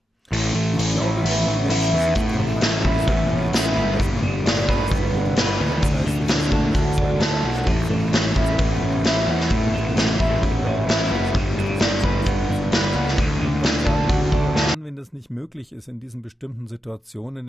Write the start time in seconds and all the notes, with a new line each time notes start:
0.32 A1 A2, open hi-hat
0.54 A1 A3
0.78 A1 C#4, open hi-hat
1.01 A1 E4
1.23 A1 B3, open hi-hat
1.46 A1 C#4
1.69 A1 E4, open hi-hat
1.92 E2 B3
2.15 A2, kick, open hi-hat
2.38 A1 A3
2.61 A1 C#4, snare, open hi-hat
2.84 A1 E4, kick
3.07 A1 B3, kick, open hi-hat
3.30 C#4
3.53 A1 E4, snare, open hi-hat
3.76 G1 B3
3.99 G1 G3, kick, open hi-hat
4.21 G1 G3
4.44 G1 D4, snare, open hi-hat
4.68 G1 B4, kick
4.91 G1 B3, kick, open hi-hat
5.13 G1 D4
5.36 G1 B4, snare, open hi-hat
5.60 D2 B3
5.82 D2 D3, kick, open hi-hat
6.06 D2 D3
6.28 D2 D4, snare, open hi-hat
6.51 D2 A4, kick
6.74 D2 F#4, kick, open hi-hat
6.98 D4, kick
7.20 D2 A4, snare, open hi-hat
7.43 B1 F#4
7.66 A1 A2, kick, open hi-hat
7.89 A1 A3
8.12 A1 C#4, snare, open hi-hat
8.36 A1 E4, kick
8.58 A1 B3, kick, open hi-hat
8.81 A1 C#4
9.04 A1 E4, snare, open hi-hat
9.27 E2 B3
9.40 snare
9.50 A2, kick, open hi-hat
9.73 A1 A3
9.96 A1 C#4, snare, open hi-hat
10.20 A1 E4, kick
10.43 A1 B3, kick, open hi-hat
10.66 C#4
10.87 A1 E4, snare, open hi-hat
11.10 F#1 B3
11.35 G1 G3, kick, open hi-hat
11.56 G1 G3
11.79 G1 D4, snare, open hi-hat
12.04 G1 B4, kick
12.26 G1 B3, kick, open hi-hat
12.49 G1 D4
12.72 G1 B4, snare, open hi-hat
12.95 C#2 B3
13.08 snare
13.18 D2 D3, kick, open hi-hat
13.41 D2 D3
13.64 D2 D4, snare, open hi-hat
13.86 D2 A4, kick
14.09 D2 F#4, kick, open hi-hat
14.32 D4, kick
14.54 D2 A4, snare
14.67 snare